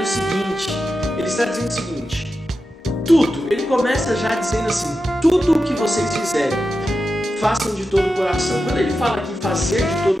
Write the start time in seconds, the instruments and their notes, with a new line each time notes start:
Already playing: grand piano G3 A#3 D4 F4, tenor saxophone G4
0.14 fingered electric bass G1, closed hi-hat
0.29 cross-stick, closed hi-hat
0.50 closed hi-hat
0.66 fingered electric bass A1, grand piano G3 A#3 D4 G4, tenor saxophone D#4, open hi-hat
0.87 cross-stick, closed hi-hat
1.02 fingered electric bass G#1, grand piano G3 A#3 C4 D#4, kick, closed hi-hat
1.40 closed hi-hat
1.60 fingered electric bass A#1, closed hi-hat
1.76 cross-stick, closed hi-hat
1.97 closed hi-hat
2.12 fingered electric bass G#1, kick, closed hi-hat
2.32 closed hi-hat
2.49 kick, closed hi-hat
2.70 muted fingered electric bass stroke
2.85 fingered electric bass A#1, grand piano G3 A#3 C4 D#4, kick, closed hi-hat
3.06 closed hi-hat
3.21 cross-stick, closed hi-hat
3.42 grand piano F4 G#4
3.58 grand piano D#4 G4, closed hi-hat
3.78 grand piano C4 D#4, closed hi-hat
3.94 fingered electric bass G1, grand piano G3 A#3 D4 F4, kick, closed hi-hat
3.98 tenor saxophone F4
4.32 closed hi-hat
4.52 fingered electric bass A#1, kick, closed hi-hat
4.68 cross-stick, closed hi-hat
5.04 fingered electric bass C2, tenor saxophone F4, kick, closed hi-hat
5.24 closed hi-hat
5.36 tenor saxophone C#4
5.41 fingered electric bass A#1, tenor saxophone D4, kick, closed hi-hat
5.76 grand piano G3 A3 D4 G4, tenor saxophone F4, closed hi-hat
5.84 grand piano A#3
5.98 fingered electric bass G1, cross-stick, closed hi-hat
6.13 cross-stick, closed hi-hat
6.50 fingered electric bass A1, grand piano G3 A#3 D4 F4, tenor saxophone G4, closed hi-hat
6.71 cross-stick, closed hi-hat
6.86 fingered electric bass G#1, grand piano G#3 A#3 C4 D4, tenor saxophone G#4, kick, closed hi-hat
6.95 grand piano D#4
7.07 closed hi-hat
7.24 closed hi-hat
7.43 fingered electric bass C2, closed hi-hat
7.60 cross-stick, closed hi-hat
7.80 closed hi-hat
7.96 fingered electric bass A#1, tenor saxophone F#4, kick, closed hi-hat
8.16 closed hi-hat
8.33 fingered electric bass D2, grand piano F#3 A3 C4 E4, kick, closed hi-hat
8.53 fingered electric bass D3
8.69 fingered electric bass D2, grand piano F#3 A3 C4 C#4, kick, closed hi-hat
8.78 grand piano D4
8.90 fingered electric bass E2, closed hi-hat
9.05 fingered electric bass D2, cross-stick, closed hi-hat
9.25 closed hi-hat
9.42 fingered electric bass G#1, grand piano F#3 A3 C4 E4, closed hi-hat
9.62 kick, closed hi-hat
9.78 fingered electric bass G1, grand piano G3 A#3 D4 F4, tenor saxophone F4, kick, closed hi-hat
9.98 closed hi-hat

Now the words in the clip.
o seguinte. Ele está dizendo o seguinte: tudo. Ele começa já dizendo assim: tudo o que vocês fizerem, façam de todo o coração. Quando ele fala aqui fazer de todo